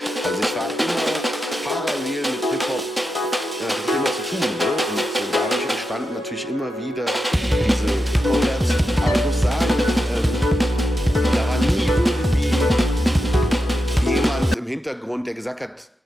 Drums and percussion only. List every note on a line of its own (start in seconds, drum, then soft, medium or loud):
0.06 kick loud
0.06 closed hi-hat medium
0.06 open hi-hat medium
0.15 snare soft
0.24 kick loud
0.24 closed hi-hat medium
0.24 open hi-hat medium
0.34 kick medium
0.42 snare loud
0.42 closed hi-hat medium
0.42 open hi-hat medium
0.52 snare soft
0.61 closed hi-hat medium
0.61 open hi-hat medium
0.70 kick medium
0.70 snare soft
0.79 snare loud
0.79 closed hi-hat medium
0.79 open hi-hat medium
0.88 snare loud
0.88 snare soft
0.88 open hi-hat medium
0.97 snare soft
0.97 snare medium
0.97 closed hi-hat medium
0.97 open hi-hat medium
1.06 snare loud
1.06 open hi-hat medium
1.15 snare loud
1.15 closed hi-hat medium
1.15 open hi-hat medium
1.24 snare loud
1.24 closed hi-hat soft
1.33 snare loud
1.33 closed hi-hat medium
1.33 open hi-hat medium
1.42 snare soft
1.42 snare loud
1.42 closed hi-hat medium
1.51 snare soft
1.51 closed hi-hat medium
1.51 open hi-hat medium
1.70 closed hi-hat medium
1.70 open hi-hat medium
1.87 snare loud
1.87 snare soft
1.87 closed hi-hat medium
1.87 open hi-hat loud
1.97 closed hi-hat soft
2.06 closed hi-hat medium
2.06 open hi-hat medium
2.24 snare medium
2.24 closed hi-hat medium
2.24 open hi-hat medium
2.42 closed hi-hat medium
2.42 open hi-hat medium
2.51 snare soft
2.60 snare loud
2.60 snare medium
2.60 closed hi-hat medium
2.60 open hi-hat medium
2.70 closed hi-hat soft
2.79 open hi-hat medium
2.96 snare medium
2.96 closed hi-hat medium
2.96 open hi-hat medium
3.15 closed hi-hat medium
3.15 open hi-hat medium
3.32 snare medium
3.32 snare loud
3.32 closed hi-hat medium
3.32 open hi-hat medium
3.42 snare soft
3.51 closed hi-hat medium
3.51 open hi-hat medium
3.61 snare soft
3.69 snare medium
3.69 closed hi-hat medium
3.69 open hi-hat medium
3.79 snare soft
3.88 snare soft
3.88 closed hi-hat medium
3.88 open hi-hat medium
4.06 snare loud
4.06 snare medium
4.06 closed hi-hat medium
4.06 open hi-hat medium
4.15 closed hi-hat soft
4.24 closed hi-hat medium
4.24 open hi-hat medium
4.42 snare medium
4.42 closed hi-hat medium
4.42 open hi-hat medium
4.59 snare medium
4.59 closed hi-hat medium
4.59 open hi-hat medium
4.78 snare medium
4.78 snare loud
4.78 closed hi-hat medium
4.78 open hi-hat medium
4.88 closed hi-hat soft
4.96 snare medium
4.96 closed hi-hat medium
4.96 open hi-hat medium
5.15 snare medium
5.15 closed hi-hat medium
5.15 open hi-hat medium
5.33 snare medium
5.33 closed hi-hat medium
5.33 open hi-hat medium
5.42 snare soft
5.51 snare medium
5.51 snare loud
5.51 closed hi-hat loud
5.51 open hi-hat medium
5.60 closed hi-hat soft
5.69 snare medium
5.69 open hi-hat medium
7.07 snare medium
7.14 snare medium
7.24 snare medium
7.33 kick loud
7.33 closed hi-hat medium
7.33 open hi-hat loud
7.33 crash medium
7.43 snare soft
7.51 kick medium
7.51 closed hi-hat medium
7.51 open hi-hat medium
7.61 kick medium
7.69 snare loud
7.69 closed hi-hat medium
7.69 open hi-hat medium
7.79 closed hi-hat soft
7.87 snare medium
7.87 snare loud
7.87 closed hi-hat medium
7.87 open hi-hat medium
7.97 closed hi-hat soft
8.06 closed hi-hat medium
8.06 open hi-hat medium
8.15 kick medium
8.15 snare loud
8.15 closed hi-hat medium
8.24 closed hi-hat soft
8.24 open hi-hat medium
8.33 snare soft
8.33 closed hi-hat medium
8.42 snare loud
8.42 closed hi-hat medium
8.42 open hi-hat medium
8.51 closed hi-hat soft
8.60 open hi-hat medium
8.69 snare soft
8.79 kick loud
8.79 closed hi-hat medium
8.79 open hi-hat medium
8.88 snare medium
8.96 kick medium
8.96 closed hi-hat medium
8.96 open hi-hat medium
9.06 kick loud
9.15 snare loud
9.15 closed hi-hat loud
9.15 open hi-hat loud
9.24 snare soft
9.33 closed hi-hat medium
9.33 open hi-hat medium
9.42 kick loud
9.51 snare loud
9.51 closed hi-hat medium
9.51 open hi-hat medium
9.60 snare loud
9.60 snare medium
9.60 closed hi-hat medium
9.69 snare loud
9.69 closed hi-hat medium
9.69 open hi-hat medium
9.78 snare medium
9.78 closed hi-hat soft
9.78 open hi-hat medium
9.88 snare loud
9.88 open hi-hat medium
9.96 snare loud
9.96 closed hi-hat medium
10.06 closed hi-hat soft
10.06 open hi-hat medium
10.15 snare soft
10.15 open hi-hat medium
10.24 kick loud
10.24 closed hi-hat medium
10.24 open hi-hat medium
10.33 snare soft
10.42 kick medium
10.42 closed hi-hat medium
10.42 open hi-hat medium
10.51 kick medium
10.60 snare loud
10.60 closed hi-hat medium
10.60 open hi-hat medium
10.70 closed hi-hat soft
10.78 snare medium
10.78 closed hi-hat medium
10.78 open hi-hat medium
10.97 closed hi-hat medium
10.97 open hi-hat medium
11.06 kick medium
11.15 closed hi-hat medium
11.15 open hi-hat medium
11.24 snare soft
11.33 snare loud
11.33 closed hi-hat medium
11.33 open hi-hat medium
11.42 closed hi-hat soft
11.51 open hi-hat medium
11.61 snare medium
11.69 kick loud
11.69 closed hi-hat medium
11.69 open hi-hat medium
11.78 snare soft
11.88 kick medium
11.88 closed hi-hat medium
11.88 open hi-hat medium
11.97 kick medium
12.05 snare loud
12.05 closed hi-hat medium
12.05 open hi-hat medium
12.15 snare soft
12.24 closed hi-hat medium
12.24 open hi-hat medium
12.33 kick loud
12.42 closed hi-hat medium
12.42 open hi-hat medium
12.52 snare soft
12.52 snare medium
12.60 snare soft
12.60 closed hi-hat medium
12.60 open hi-hat medium
12.70 snare medium
12.79 snare loud
12.79 closed hi-hat medium
12.79 open hi-hat medium
12.88 closed hi-hat soft
12.97 closed hi-hat medium
12.97 open hi-hat medium
13.06 snare loud
13.06 open hi-hat medium
13.15 kick loud
13.15 closed hi-hat medium
13.15 open hi-hat medium
13.24 snare soft
13.33 kick medium
13.33 closed hi-hat medium
13.33 open hi-hat medium
13.43 kick medium
13.51 snare loud
13.51 closed hi-hat medium
13.51 open hi-hat medium
13.61 closed hi-hat soft
13.69 snare medium
13.69 snare loud
13.69 closed hi-hat medium
13.69 open hi-hat medium
13.79 closed hi-hat soft
13.88 closed hi-hat medium
13.88 open hi-hat medium
13.97 kick loud
13.97 snare loud
13.97 closed hi-hat medium
14.06 closed hi-hat soft
14.06 open hi-hat medium
14.15 snare soft
14.15 closed hi-hat medium
14.24 snare loud
14.24 closed hi-hat medium
14.24 open hi-hat medium
14.33 closed hi-hat soft
14.42 open hi-hat medium